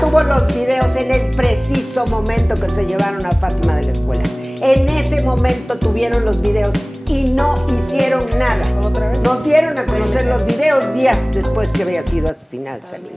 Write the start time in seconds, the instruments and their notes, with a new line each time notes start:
Already playing: fingered electric bass B1, tine electric piano B2 B3 E4 F#4 G4 D5, upright piano B4
0.06 snare, closed hi-hat
0.19 closed hi-hat
0.37 upright piano D5, kick, closed hi-hat
0.49 snare, closed hi-hat
0.70 closed hi-hat
0.80 tine electric piano B2 B3 E4 F#4 G4 D5, upright piano E5, kick, closed hi-hat
1.00 closed hi-hat
1.10 fingered electric bass A1, tine electric piano A2 A3 C4 G4 C5, closed hi-hat
1.33 closed hi-hat
1.43 fingered electric bass A1, upright piano C5, kick, closed hi-hat
1.64 closed hi-hat
1.74 snare, closed hi-hat
1.94 closed hi-hat
2.06 fingered electric bass D#1, snare, closed hi-hat
2.26 closed hi-hat
2.37 fingered electric bass E1, tine electric piano E3 B3 F#4 G4 D5, kick, closed hi-hat
2.56 snare, closed hi-hat
2.67 tine electric piano E3 B3 F#4 G4 D5, closed hi-hat
2.89 closed hi-hat
2.99 snare, closed hi-hat
3.19 muted fingered electric bass stroke, closed hi-hat
3.31 fingered electric bass G1, kick, closed hi-hat
3.48 tine electric piano E3 B3 F#4 G4 D5, closed hi-hat
3.62 fingered electric bass B1, tine electric piano B2 B3 F#4 A4 D#5, kick, closed hi-hat
3.83 closed hi-hat
3.94 fingered electric bass A1, closed hi-hat
4.12 tine electric piano B2 B3 F#4 A4 D#5, closed hi-hat
4.25 snare, closed hi-hat
4.44 closed hi-hat
4.56 closed hi-hat
4.76 kick, closed hi-hat
4.87 fingered electric bass B1, tine electric piano B2 B3 E4 F#4 G4 D5, closed hi-hat
5.06 closed hi-hat
5.19 closed hi-hat
5.37 kick, closed hi-hat
5.49 snare, closed hi-hat
5.70 closed hi-hat
5.81 tine electric piano B2 B3 E4 F#4 G4 D5, kick, closed hi-hat
6.00 closed hi-hat
6.10 fingered electric bass A1, tine electric piano A2 A3 C4 G4 B4, closed hi-hat
6.33 closed hi-hat
6.44 fingered electric bass A1, closed hi-hat
6.64 closed hi-hat
6.75 snare, closed hi-hat
6.94 closed hi-hat
7.07 fingered electric bass D#1, closed hi-hat
7.26 closed hi-hat
7.37 fingered electric bass E1, tine electric piano E3 B3 F#4 G4 D5, upright piano B4, closed hi-hat
7.56 snare, closed hi-hat
7.67 tine electric piano E3 B3 F#4 G4 D5, closed hi-hat
7.88 upright piano D5, closed hi-hat
7.99 snare, closed hi-hat
8.19 muted fingered electric bass stroke, closed hi-hat
8.31 fingered electric bass G1, upright piano D#5, closed hi-hat
8.48 tine electric piano E3 B3 F#4 G4 D5, closed hi-hat
8.62 fingered electric bass B1, tine electric piano B2 B3 F#4 A4 D#5, closed hi-hat
8.83 closed hi-hat
8.94 fingered electric bass A1, upright piano B4, closed hi-hat
9.12 tine electric piano B2 B3 F#4 A4 D#5, closed hi-hat
9.25 snare, closed hi-hat
9.44 closed hi-hat
9.57 closed hi-hat
9.76 closed hi-hat
9.88 fingered electric bass B1, tine electric piano B2 B3 E4 F#4 G4 D5, upright piano B4, closed hi-hat
10.06 snare, closed hi-hat
10.19 closed hi-hat
10.38 upright piano D5, closed hi-hat
10.49 snare, closed hi-hat
10.70 closed hi-hat
10.80 tine electric piano B2 B3 E4 F#4 G4 D5, upright piano E5, closed hi-hat
11.00 closed hi-hat
11.10 fingered electric bass A1, tine electric piano A2 A3 C4 G4 C5, closed hi-hat
11.33 closed hi-hat
11.43 fingered electric bass A1, upright piano C5, closed hi-hat
11.64 closed hi-hat
11.75 snare, closed hi-hat
11.94 closed hi-hat
12.06 fingered electric bass D#1, snare, closed hi-hat